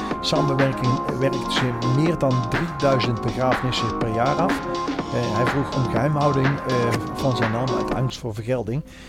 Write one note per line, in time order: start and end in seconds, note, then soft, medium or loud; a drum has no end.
0.00 0.10 D#3 medium
0.00 0.11 A#3 medium
0.00 0.11 C4 medium
0.00 0.12 F#4 medium
0.10 0.33 F3 medium
0.10 0.57 F3 medium
0.10 0.35 G#3 medium
0.10 0.36 C4 medium
0.10 0.57 F4 medium
0.10 0.36 F4 medium
0.10 kick loud
0.24 0.33 C#3 soft
0.35 0.45 C#3 medium
0.35 0.58 F3 medium
0.35 0.58 G#3 medium
0.35 0.59 C4 medium
0.35 0.60 F4 medium
0.35 open hi-hat medium
0.48 0.66 C#2 medium
0.48 closed hi-hat medium
0.59 0.82 F3 medium
0.59 0.72 F3 medium
0.59 0.83 G#3 medium
0.59 0.72 G#3 medium
0.59 0.84 C4 medium
0.59 0.72 C#4 medium
0.59 0.85 F4 loud
0.59 kick loud
0.59 clap loud
0.72 0.81 G#2 medium
0.72 closed hi-hat soft
0.83 1.02 C#2 medium
0.83 0.97 F3 medium
0.83 0.96 F3 medium
0.83 0.96 G#3 medium
0.83 0.97 G#3 medium
0.83 0.97 C4 medium
0.83 0.96 C4 medium
0.83 0.97 C#4 medium
0.83 0.97 F4 medium
0.83 0.95 F4 medium
0.83 open hi-hat medium
0.96 1.08 G#3 soft
0.96 1.09 C4 soft
0.96 1.08 F4 medium
0.96 closed hi-hat medium
1.08 1.18 D#2 medium
1.08 1.45 F#3 medium
1.08 1.43 F#3 medium
1.08 1.43 A#3 medium
1.08 1.46 A#3 medium
1.08 1.43 C#4 medium
1.08 1.45 C#4 medium
1.08 1.43 D#4 medium
1.08 1.43 F4 medium
1.08 1.44 F4 medium
1.08 kick loud
1.21 closed hi-hat soft
1.33 1.42 D#1 medium
1.33 open hi-hat medium
1.45 1.57 F#3 medium
1.45 1.57 A#3 medium
1.45 1.56 A#3 medium
1.45 1.57 C#4 medium
1.45 1.57 D#4 medium
1.45 1.57 F4 medium
1.45 1.57 F4 loud
1.45 closed hi-hat medium
1.57 1.81 F#3 medium
1.57 1.82 A#3 medium
1.57 1.83 F4 medium
1.57 kick loud
1.57 clap loud
1.70 1.79 D#2 medium
1.81 1.91 F2 medium
1.81 1.94 D#3 medium
1.81 2.03 F3 medium
1.81 2.03 G#3 medium
1.81 1.95 G#3 medium
1.81 2.03 C4 medium
1.81 1.94 C4 medium
1.81 2.04 D#4 medium
1.81 2.04 F4 medium
1.81 1.93 F4 medium
1.81 open hi-hat medium
1.95 2.06 G#3 soft
1.95 2.07 C4 medium
1.95 closed hi-hat medium
2.06 2.28 D#3 medium
2.06 2.52 G#3 medium
2.06 2.30 G#3 medium
2.06 2.31 C4 medium
2.06 2.52 D#4 medium
2.06 2.32 F4 medium
2.06 kick loud
2.30 2.56 F1 medium
2.30 2.54 D#3 medium
2.30 2.54 G#3 medium
2.30 2.55 C4 medium
2.30 2.56 F4 medium
2.30 open hi-hat medium
2.43 closed hi-hat medium
2.55 2.64 A#2 medium
2.55 2.78 D#3 medium
2.55 2.67 F3 medium
2.55 2.67 G#3 medium
2.55 2.79 G#3 medium
2.55 2.67 C4 medium
2.55 2.79 C4 medium
2.55 2.67 F4 medium
2.55 2.80 F4 medium
2.55 kick loud
2.55 clap loud
2.68 closed hi-hat medium
2.79 2.90 G#2 soft
2.79 2.92 D#3 medium
2.79 2.91 F3 medium
2.79 2.91 G#3 medium
2.79 2.92 G#3 medium
2.79 2.92 C4 medium
2.79 2.92 D#4 medium
2.79 2.92 F4 medium
2.79 2.90 F4 medium
2.79 open hi-hat medium
2.91 3.01 G#2 loud
2.91 3.03 G#3 soft
2.91 3.03 C4 medium
2.91 3.04 F4 medium
2.91 closed hi-hat medium
3.03 3.13 D#2 loud
3.03 3.41 D#3 medium
3.03 3.38 G#3 medium
3.03 3.38 A#3 medium
3.03 3.41 A#3 medium
3.03 3.38 C4 medium
3.03 3.41 C4 medium
3.03 3.38 D#4 medium
3.03 3.38 F#4 medium
3.03 3.39 F#4 medium
3.03 kick loud
3.16 3.26 D#1 soft
3.16 closed hi-hat soft
3.28 3.38 D#1 medium
3.28 kick medium
3.28 open hi-hat medium
3.40 3.52 G#3 medium
3.40 3.52 A#3 medium
3.40 3.52 C4 medium
3.40 3.52 D#4 medium
3.40 3.53 F#4 medium
3.40 3.52 F#4 loud
3.40 closed hi-hat medium
3.52 3.75 D#3 medium
3.52 3.77 C4 medium
3.52 3.78 F#4 medium
3.52 kick loud
3.52 clap loud
3.65 3.74 D#2 medium
3.76 3.86 A#1 medium
3.76 4.00 D#3 medium
3.76 3.98 G#3 medium
3.76 3.99 A#3 medium
3.76 4.01 A#3 medium
3.76 3.99 C4 medium
3.76 4.01 C4 medium
3.76 3.99 D#4 medium
3.76 3.99 F#4 medium
3.76 4.03 F#4 medium
3.76 open hi-hat loud
3.90 closed hi-hat medium
4.01 4.24 F3 medium
4.01 4.36 F3 medium
4.01 4.36 G#3 medium
4.01 4.25 G#3 medium
4.01 4.36 C4 medium
4.01 4.26 C4 medium
4.01 4.36 F4 medium
4.01 4.27 F4 medium
4.01 kick loud
4.14 closed hi-hat soft
4.25 4.48 F3 medium
4.25 4.49 G#3 medium
4.25 4.49 C4 medium
4.25 4.50 F4 medium
4.25 open hi-hat loud
4.38 4.70 C#3 medium
4.38 4.60 F3 medium
4.38 4.60 G#3 medium
4.38 4.60 C4 medium
4.38 4.60 C#4 medium
4.38 4.60 G#4 medium
4.38 closed hi-hat medium
4.49 4.72 F3 medium
4.49 4.73 G#3 medium
4.49 4.75 C4 medium
4.49 4.75 F4 medium
4.49 kick loud
4.49 snare loud
4.49 clap loud
4.62 4.74 F3 medium
4.62 4.74 G#3 medium
4.62 4.74 C4 medium
4.62 4.74 C#4 medium
4.62 4.74 F4 medium
4.62 closed hi-hat medium
4.74 4.87 F3 medium
4.74 4.87 G#3 medium
4.74 4.87 C4 medium
4.74 4.85 F4 medium
4.74 open hi-hat medium
4.86 4.98 G#3 soft
4.86 4.99 C4 medium
4.86 4.99 F4 medium
4.86 snare medium
4.86 closed hi-hat medium
4.98 5.08 D#2 medium
4.98 5.36 F#3 medium
4.98 5.33 F#3 medium
4.98 5.36 A#3 medium
4.98 5.33 A#3 medium
4.98 5.33 C#4 medium
4.98 5.35 C#4 medium
4.98 5.33 D#4 medium
4.98 5.33 F4 medium
4.98 kick loud
4.98 crash medium
5.12 closed hi-hat soft
5.23 5.33 D#1 medium
5.23 open hi-hat loud
5.35 5.47 F#3 medium
5.35 5.47 A#3 medium
5.35 5.46 A#3 soft
5.35 5.47 C#4 medium
5.35 5.47 D#4 medium
5.35 5.47 F4 medium
5.35 5.47 F4 loud
5.35 closed hi-hat medium
5.46 5.70 F#3 medium
5.46 5.72 F4 medium
5.46 kick loud
5.46 clap loud
5.60 5.69 D#2 medium
5.71 5.82 F2 medium
5.71 5.94 D#3 medium
5.71 5.93 F3 medium
5.71 5.94 G#3 medium
5.71 5.95 G#3 medium
5.71 5.94 C4 medium
5.71 5.96 C4 medium
5.71 5.94 D#4 medium
5.71 5.94 F4 medium
5.71 5.97 F4 medium
5.71 open hi-hat loud
5.85 closed hi-hat medium
5.96 6.42 F3 medium
5.96 6.42 G#3 medium
5.96 6.20 G#3 medium
5.96 6.20 C4 medium
5.96 6.43 F4 medium
5.96 6.21 F4 medium
5.96 kick loud
6.20 6.47 F1 medium
6.20 6.43 D#3 medium
6.20 6.44 G#3 medium
6.20 6.44 C4 medium
6.20 6.45 F4 medium
6.20 open hi-hat loud
6.34 closed hi-hat medium
6.44 6.55 A#2 medium
6.44 6.67 D#3 medium
6.44 6.68 G#3 medium
6.44 6.70 F4 loud
6.44 kick loud
6.44 clap loud
6.58 closed hi-hat soft
6.69 6.80 G#2 soft
6.69 6.82 D#3 medium
6.69 6.82 F3 medium
6.69 6.82 G#3 medium
6.69 6.82 C4 medium
6.69 6.82 D#4 medium
6.69 6.82 F4 medium
6.69 6.80 F4 medium
6.69 open hi-hat loud
6.81 6.91 G#2 loud
6.81 6.93 G#3 soft
6.81 6.93 C4 medium
6.81 6.94 F4 medium
6.81 closed hi-hat medium
6.93 7.03 D#2 loud
6.93 7.31 D#3 medium
6.93 7.28 G#3 medium
6.93 7.28 A#3 medium
6.93 7.31 A#3 medium
6.93 7.28 C4 medium
6.93 7.31 C4 medium
6.93 7.28 D#4 medium
6.93 7.28 F#4 medium
6.93 7.29 F#4 medium
6.93 kick loud
7.07 7.16 D#1 soft
7.07 closed hi-hat soft
7.18 7.28 D#1 medium
7.18 open hi-hat loud
7.30 7.42 G#3 medium
7.30 7.42 A#3 medium
7.30 7.42 A#3 soft
7.30 7.42 C4 medium
7.30 7.42 D#4 medium
7.30 7.43 F#4 medium
7.30 7.43 F#4 loud
7.30 closed hi-hat medium
7.42 7.65 D#3 medium
7.42 7.66 A#3 medium
7.42 7.67 C4 medium
7.42 7.68 F#4 loud
7.42 kick loud
7.42 clap loud
7.56 7.64 D#2 medium
7.66 7.77 A#1 medium
7.66 7.90 D#3 medium
7.66 7.89 G#3 medium
7.66 7.89 A#3 medium
7.66 7.91 A#3 medium
7.66 7.89 C4 medium
7.66 7.91 C4 medium
7.66 7.89 D#4 medium
7.66 7.89 F#4 loud
7.66 7.93 F#4 medium
7.66 open hi-hat loud
7.80 closed hi-hat medium
7.91 8.10 F3 medium
7.91 8.10 G#3 medium
7.91 8.10 C4 medium
7.91 8.10 F4 medium
7.91 kick loud
8.05 8.10 C#3 soft